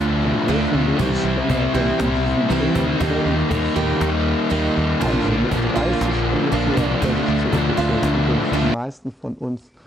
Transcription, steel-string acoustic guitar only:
0.48 D3 A3 D4 F4
0.99 E3 G3 C4 G4
1.74 E3 G3 C4 G4
2.50 E3 G3 C4 G4
3.00 D#3 A#3 D#4 G4
3.76 D#3 A#3 D#4 G4
4.50 D#3 A#3 D#4 G4
5.01 D3 A#3 D4 F4
5.76 D3 A#3 D4 F4
6.52 D3 A#3 D4 F4
7.03 D3 A3 D4 F4
7.77 D3 A3 D4 F4
8.53 D3 A3 D4 F4

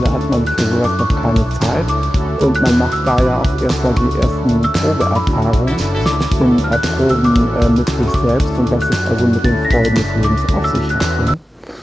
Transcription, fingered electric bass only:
0.06 D2
0.32 D2
0.58 F#2
0.84 F#2
1.10 D2
1.36 B1
1.62 F#1
1.88 C#2
2.14 D2
2.41 D2
2.66 E2
2.92 D2
3.18 A1
3.44 C#2
3.70 C#2
3.97 C#2
4.23 D2
4.49 D2
4.75 F#2
5.01 F#2
5.27 D2
5.53 B1
5.79 F#1
6.05 C#2
6.32 D2
6.57 D2
6.83 E2
7.10 D2
7.36 A1
7.62 C#2
7.88 C#2
8.14 C#2
8.40 D2
8.66 D2
8.92 F#2
9.18 F#2
9.44 D2
9.71 B1
9.97 F#1
10.23 C#2
10.49 D2
10.75 D2
11.01 E2
11.27 D2

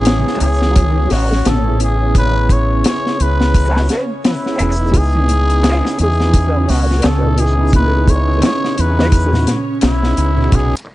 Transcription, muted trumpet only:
Already playing: G#4
0.42 G#4
1.13 F#4
1.48 A4
1.83 G#4
2.18 B4
2.52 C#5
2.86 C#5
3.22 B4
4.27 E4
4.97 G#4
6.01 G#4
6.70 F#4
7.06 A4
7.39 G#4
7.75 B4
8.10 C#5
8.45 C#5
8.81 B4
9.85 E4
10.55 G#4

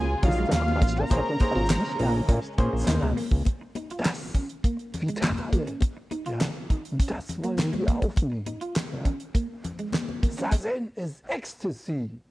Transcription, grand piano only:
0.22 F#3 D#4 F4 C#5
1.10 A#3 C#4 G#4 C5
1.40 A#3 C#4 G#4 C5
2.58 A#3 C#4 G#4 C5

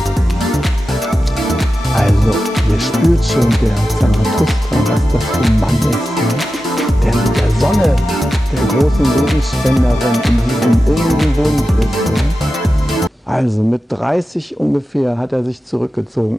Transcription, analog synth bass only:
0.06 G1
0.17 F2
0.54 D2
0.88 C2
1.13 C2
1.50 E2
1.85 C2
1.98 C2
2.22 C2
2.70 A#2
2.81 C3
2.94 A#2
3.05 A1
3.42 C2
3.77 A1
3.90 A1
4.01 G2
4.38 E2
4.73 D2
4.97 D2
5.34 F2
5.69 D2
5.82 D2
6.89 G1
7.26 A#1
7.60 G1
7.74 G1
7.85 F2
8.22 D2
8.57 C2
8.81 C2
9.18 E2
9.53 C2
9.66 C2
9.90 C2
10.38 A#2
10.49 C3
10.62 A#2
10.73 A1
11.10 C2
11.45 A1
11.58 A1
11.69 G2
12.06 E2
12.41 D2
12.65 D2
13.02 F2

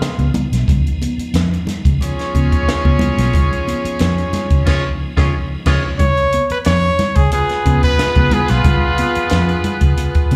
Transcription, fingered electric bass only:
0.01 muted fingered electric bass stroke
0.18 C#2
0.52 B1
0.68 C#2
1.18 muted fingered electric bass stroke
1.34 F2
1.85 C#2
2.35 C#3
2.67 muted fingered electric bass stroke
2.85 C#2
3.18 B1
3.34 C#2
3.85 muted fingered electric bass stroke
4.00 F2
4.51 C#2
4.66 C#2
5.17 C#2
5.66 C#2
5.99 C#2
6.50 muted fingered electric bass stroke
6.66 F2
7.16 C#2
7.66 C#3
7.98 muted fingered electric bass stroke
8.16 C#2
8.50 B1
8.65 C#2
9.16 muted fingered electric bass stroke
9.32 F2
9.81 C#2
10.32 C#3

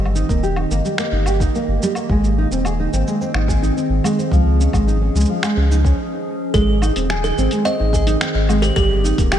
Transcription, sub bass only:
Already playing: G1
0.29 D#1
0.71 G1
1.12 G1
1.68 G1
2.10 G#1
2.51 D#1
2.93 G#1
3.34 G#1
3.90 G#1
4.32 C#2
4.74 G#1
5.15 C#2
5.57 C#2
6.54 G#1
6.96 D#1
7.38 G#1
7.80 G#1
8.35 G#1
8.77 G1
9.19 D#1

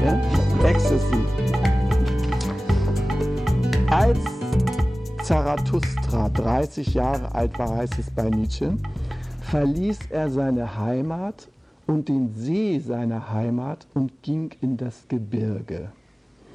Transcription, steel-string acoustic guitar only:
Already playing: B2
0.23 A2
0.35 G2
0.50 G3
0.61 G2
0.87 B2
1.01 D3
1.27 B2
1.38 G2
1.53 B3
1.65 G2
1.91 B2
2.06 D3
2.32 B2
2.44 G2
2.58 B3
2.70 G2
2.96 B2
3.11 D3
3.37 B2
3.48 G2
3.63 B3
3.75 G2
4.01 B2
4.15 D3
4.41 B2
4.53 G2
4.67 B3

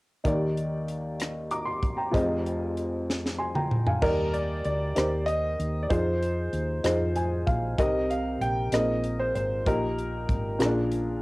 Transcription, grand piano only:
4.02 A#4
4.33 D5
4.65 D5
5.26 D#5
5.83 D5
5.90 C5
7.80 D#5
8.10 F5
8.41 G5
8.74 D#5
9.20 C5
9.35 C5
9.67 A#4

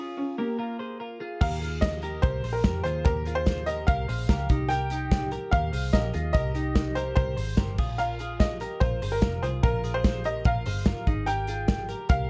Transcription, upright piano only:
Already playing: C#4
0.17 C#4
0.38 A#3
1.41 F5
1.81 D#5
2.22 C5
2.53 A#4
2.83 C5
3.05 A#4
3.35 C5
3.66 D#5
3.87 F5
4.69 G5
5.51 F5
5.93 D#5
6.33 D#5
6.95 C5
7.15 C5
7.98 F5
8.40 D#5
8.80 C5
9.12 A#4
9.42 C5
9.63 A#4
9.94 C5
10.25 D#5
10.46 F5
11.26 G5
12.09 F5

